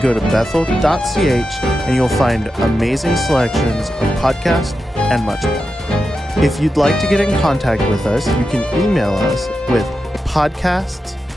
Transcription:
Already playing: E5
0.21 F#1 D3 A3 D4 F#4 D5
0.45 E5
0.67 F#1 D3 A3 D4 F#4 F#5
0.93 F1 G#5
1.15 G1 D3 G3 B3 D4 G4 G5
1.62 D2 D3 G3 B3 D4 G4
2.10 G1 D3 G3 B3 D4 G4
2.57 D2 D3 G3 B3 D4 G4
3.05 G1 D3 G3 B3 D4 G4 G5
3.39 F5
3.53 D2 D3 G3 B3 D4 G4
3.71 D#5
4.00 G1 D3 G3 B3 D4 G4 D5
4.26 F5
4.47 D2 D3 G3 B3 D4 G4
4.95 G#1 D#3 G#3 A#3 C4 G#4 G#5
5.21 G#5
5.28 G5
5.42 D#2 D#3 G#3 A#3 C4 G#4
5.60 F5
5.88 G#1 D#3 G#3 A#3 C4 G#4 D#5
6.14 G5
6.36 D#2 D#3 G#3 A#3 C4 G#4
6.83 G1 D3 G3 B3 D4 G4 D#5
7.16 D5
7.31 D2 D3 G3 B3 D4 G4
7.47 C5
7.78 G1 D3 G3 B3 D4 G4 B4
8.26 D2 D3 G3 B3 D4 G4
8.50 D5
8.71 C3 D#3 G3 C4 D#4 G4 C5
9.19 C3 D#3 G3 C4 D#4 G4
9.67 C3 D#3 G3 C4 D#4 G4

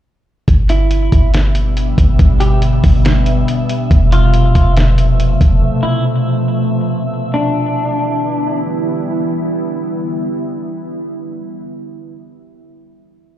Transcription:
0.48 G1 B2 D3 G3 B3 E5, kick, closed hi-hat
0.69 E4, closed hi-hat
0.91 closed hi-hat
1.12 G1, kick, closed hi-hat
1.34 snare, closed hi-hat
1.55 closed hi-hat
1.77 closed hi-hat
1.98 G1, kick, closed hi-hat
2.19 G1, kick, closed hi-hat
2.40 G4, closed hi-hat
2.62 closed hi-hat
2.84 G1, kick, open hi-hat
3.05 snare, closed hi-hat
3.26 closed hi-hat
3.48 closed hi-hat
3.69 closed hi-hat
3.91 F1 C3 F3 A3, kick, closed hi-hat
4.12 F4, closed hi-hat
4.34 closed hi-hat
4.55 F1, kick, closed hi-hat
4.77 snare, closed hi-hat
4.98 closed hi-hat
5.20 closed hi-hat
5.41 F1, kick, closed hi-hat
5.83 E4
7.34 D3 E3 G3 B3 D4 E4

